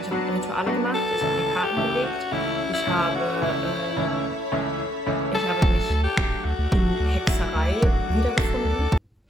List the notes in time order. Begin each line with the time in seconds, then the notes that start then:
Already playing: D4 F#4 B4 D5 A5
0.11 F#3 B3 D4 F#4
0.66 F#3 B3 D4 F#4
0.94 A4
1.21 C#2 E3 A3 C#4 E4 A4 C#5 E5 C#6
1.63 G4
1.76 C#2 E3 A3 C#4 E4
2.05 F#4
2.32 C#2 E3 A3 C#4 E4
2.74 E4
2.87 C#2 E3 A3 C#4 E4
3.15 F#4
3.42 C#2 E3 A3 C#4 E4 B5
3.96 C#2 E3 A3 C#4 E4
4.52 C#2 E3 A3 C#4 E4
5.07 C#2 E3 A3 C#4 E4
5.35 A4
5.62 D1 F#3 A3 D4 F#4 D5 F#5 D6, kick
5.90 D2
6.03 G4
6.16 D1 F#3 A3 D4 F#4, finger snap, kick
6.45 D2 F#4
6.59 D2
6.71 D1 F#3 A3 D4 F#4, kick
7.00 D2
7.27 D1 F#3 A3 D4 E4 F#4, finger snap, kick
7.55 D2
7.82 D1 F#3 A3 D4 F#4, kick
8.10 D2
8.37 D1 F#3 A3 D4 F#4 A4, finger snap, kick
8.65 D2
8.79 D2
8.92 D1 F#3 A3 D4 F#4, kick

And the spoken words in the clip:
ich habe Rituale gemacht, ich habe mir Karten gelegt, ich habe, ähm, ich habe mich in Hexerei wiedergefunden,